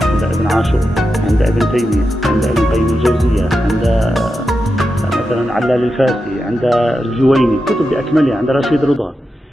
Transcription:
0.01 fingered electric bass F1, synth pluck G#3 D#4 F4 C5 D#5, ambient pad C4, kick, low conga, shaker
0.19 shaker
0.33 shaker
0.50 synth pluck F5, cross-stick, shaker
0.65 kick, shaker
0.82 high conga, shaker
0.96 fingered electric bass G#1, synth pluck G#3 D#4 F#4 C5 F#5, ambient pad G#3 F#4, cross-stick, low conga, shaker
1.14 cross-stick, high conga, shaker
1.29 fingered electric bass G#1, kick, shaker
1.46 shaker
1.60 synth pluck D#5, cross-stick, high conga, shaker
1.78 shaker
1.92 kick, high conga, shaker
2.10 shaker
2.24 fingered electric bass C#2, synth pluck G#3 D#4 F#4 C5, clap, high conga, shaker
2.42 shaker
2.56 fingered electric bass D#2, synth pluck A#3 D#4 F#4 C#5, ambient pad C#4, kick, low conga, shaker
2.74 shaker
2.88 shaker
3.05 synth pluck D#5, cross-stick, shaker
3.20 kick, shaker
3.37 high conga, shaker
3.51 fingered electric bass A#1, ambient pad G#3 A#3, synth pluck A#3 F4 G#4 C#5 F5, kick, cross-stick, clap, low conga, shaker
3.70 cross-stick, high conga, shaker
3.84 fingered electric bass A#1, kick, mid tom, shaker
4.01 shaker
4.16 synth pluck C#5, cross-stick, open hi-hat, high conga, shaker
4.34 shaker
4.48 synth pluck A#4, kick, cross-stick, high conga, shaker
4.66 mid tom, shaker
4.79 fingered electric bass F#1, synth pluck A#3 F4 G#4 C#5, clap, high conga, shaker
4.97 mid tom, shaker
5.11 ambient pad D#3, synth pluck G#3 D#4 F4 C5 D#5
5.62 synth pluck F5
6.07 ambient pad G#2 C4 F#4, synth pluck G#3 D#4 F#4 C5 F#5
6.72 synth pluck D#5
7.35 synth pluck G#3 D#4 F#4 C5
7.67 synth pluck A#3 D#4 F#4 C#5
8.17 synth pluck D#5
8.62 ambient pad A#2 F3 C#4 G#4, synth pluck A#3 F4 G#4 C#5 F5

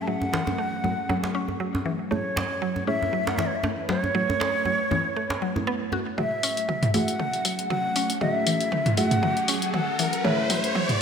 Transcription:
Already playing: ambient pad F#3 A3 C#4 G#4
0.01 bansuri A5
0.07 synth arpeggio sound F#3, synth stab A3 F#4 G#4 E5, bansuri F#5
0.22 djembe tone
0.33 synth arpeggio sound E3, djembe slap
0.47 djembe tone
0.58 synth arpeggio sound A3
0.84 synth arpeggio sound F#3, synth stab A3 F#4 G#4 E5, djembe tone
1.09 synth arpeggio sound F#3, djembe tone
1.24 djembe slap
1.35 synth arpeggio sound C#4
1.48 djembe tone
1.60 synth arpeggio sound F#3
1.75 djembe tone
1.86 synth arpeggio sound E3
2.11 synth arpeggio sound A3, synth stab A3 E4 G#4 C#5, ambient pad A3 E4 B4 C#5, bansuri C#5, djembe tone
2.36 synth arpeggio sound F#3, djembe slap, djembe tone
2.62 synth arpeggio sound F#3
2.76 djembe tone
2.87 synth stab A3 E4 G#4 C#5, synth arpeggio sound C#4, bansuri E5
3.02 djembe tone
3.13 synth arpeggio sound F#3
3.27 bansuri F#5, djembe slap
3.37 synth arpeggio sound E3, bansuri E5, djembe slap, djembe tone
3.46 bansuri C#5
3.55 bansuri E5
3.64 synth arpeggio sound A3, djembe tone
3.89 synth arpeggio sound F#3, bansuri C#5, djembe slap
4.04 djembe tone
4.15 synth arpeggio sound F#3, synth stab A3 E4 G#4 C#5
4.30 djembe tone
4.40 synth arpeggio sound C#4, djembe slap
4.65 synth arpeggio sound F#3, djembe tone
4.91 synth arpeggio sound E3, synth stab A3 E4 G#4 C#5, djembe tone
5.16 synth arpeggio sound A3
5.30 djembe slap, djembe tone
5.42 synth arpeggio sound F#3
5.56 synth stab A3 E4 G#4 C#5, djembe tone
5.67 synth arpeggio sound B3
5.92 synth arpeggio sound F#4, djembe tone
6.18 synth arpeggio sound F#3, ambient pad F#3 A3 C#4 G#4, synth stab A3 F#4 G#4 E5, bansuri E5, kick, mid tom, riser
6.43 synth arpeggio sound C#4, open hi-hat
6.57 closed hi-hat
6.69 synth arpeggio sound F#3, kick, mid tom
6.83 closed hi-hat, mid tom
6.94 synth arpeggio sound E3, synth stab A3 F#4 G#4 E5, bansuri F#5, open hi-hat
7.08 closed hi-hat
7.20 synth arpeggio sound A3, kick, mid tom
7.33 closed hi-hat
7.45 synth arpeggio sound F#3, kick, open hi-hat
7.59 closed hi-hat
7.70 synth arpeggio sound F#3, bansuri F#5, kick, mid tom
7.96 synth arpeggio sound C#4, open hi-hat
8.10 closed hi-hat
8.21 synth arpeggio sound F#3, synth stab A3 F#4 G#4 E5, bansuri E5, kick, mid tom
8.47 synth arpeggio sound E3, open hi-hat
8.61 closed hi-hat
8.72 synth arpeggio sound A3, kick, mid tom
8.86 closed hi-hat, mid tom
8.97 synth arpeggio sound F#3, synth stab A3 F#4 G#4 E5, bansuri F#5, open hi-hat
9.11 closed hi-hat, mid tom
9.23 synth arpeggio sound F#3, kick, mid tom
9.37 closed hi-hat
9.48 synth arpeggio sound C#4, open hi-hat
9.62 closed hi-hat
9.74 synth arpeggio sound F#3, bansuri F#5, kick, mid tom
9.99 synth arpeggio sound E3, open hi-hat
10.13 closed hi-hat
10.24 synth stab A3 E4 G#4 C#5, ambient pad A3 E4 B4 C#5, synth arpeggio sound A3, bansuri E5, kick, mid tom
10.50 synth arpeggio sound F#3, open hi-hat, mid tom
10.64 closed hi-hat
10.75 synth arpeggio sound F#3, kick, mid tom
10.89 closed hi-hat, mid tom

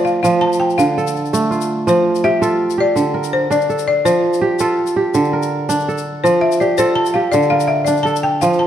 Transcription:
Already playing: kora F3 A3 F4 D5
0.05 balafon F5, shaker
0.23 kora F3, balafon F5, shaker
0.41 balafon A5
0.53 shaker
0.60 balafon G5
0.70 shaker
0.78 kora D3, balafon F5, shaker
0.98 kora A4, shaker
1.07 shaker
1.16 shaker
1.25 shaker
1.33 kora A3, shaker
1.51 kora F4, shaker
1.61 shaker
1.87 kora F3, balafon C5, shaker
2.15 shaker
2.24 kora G4, balafon E5, shaker
2.42 kora F4 A4, shaker
2.70 shaker
2.78 kora G4, balafon D5
2.96 kora D3, shaker
3.14 kora A#4
3.24 shaker
3.33 balafon C5
3.51 kora D4, balafon D5, shaker
3.61 shaker
3.70 kora A4, shaker
3.79 shaker
3.88 balafon D5
4.05 kora F3, balafon C5, shaker
4.33 shaker
4.41 kora G4
4.59 kora F4 A4, shaker
4.87 shaker
4.96 kora G4
5.14 kora D3, shaker
5.24 shaker
5.33 kora A#4
5.43 shaker
5.69 kora D4, shaker
5.80 shaker
5.88 kora A4, shaker
5.98 shaker
6.24 kora F3, balafon C5, shaker
6.41 balafon E5
6.52 shaker
6.60 kora G4, balafon D5, shaker
6.78 kora F4 A4, balafon C5, shaker
6.95 balafon A5
7.06 shaker
7.14 kora G4, balafon F5
7.32 kora D3, balafon D5, shaker
7.42 shaker
7.50 kora A#4, balafon F5
7.60 shaker
7.68 balafon E5
7.85 kora D4, balafon D5, shaker
7.97 shaker
8.03 kora A4, balafon A5, shaker
8.16 shaker
8.23 balafon G5
8.41 kora F3, balafon F5, shaker
8.53 shaker
8.59 balafon A5

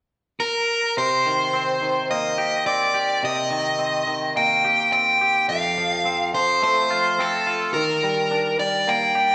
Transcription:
0.40 overdriven electric guitar A#4
0.97 clean electric guitar C3, overdriven electric guitar C5
1.26 clean electric guitar D#3
1.53 clean electric guitar C4
1.82 clean electric guitar D#3
2.10 clean electric guitar A#3, overdriven electric guitar D#5
2.38 clean electric guitar G4
2.66 clean electric guitar C4, overdriven electric guitar D5
2.94 clean electric guitar G4
3.23 clean electric guitar C3, overdriven electric guitar D#5
3.51 clean electric guitar D#3
3.79 clean electric guitar C4
4.07 clean electric guitar D#3
4.36 clean electric guitar A#3, overdriven electric guitar G5
4.65 clean electric guitar G4
4.93 clean electric guitar C4, overdriven electric guitar G5
5.21 clean electric guitar G4
5.49 clean electric guitar F2, overdriven electric guitar F5
5.78 clean electric guitar F3
6.05 clean electric guitar C4
6.34 clean electric guitar F3, overdriven electric guitar C5
6.62 clean electric guitar A3, overdriven electric guitar C5
6.90 clean electric guitar F4
7.18 clean electric guitar C4, overdriven electric guitar A4
7.47 clean electric guitar F4
7.74 clean electric guitar D#3, overdriven electric guitar A#4
8.03 clean electric guitar G3
8.31 clean electric guitar D4
8.59 clean electric guitar G3, overdriven electric guitar D5
8.88 clean electric guitar A#3, overdriven electric guitar G5
9.15 clean electric guitar G4

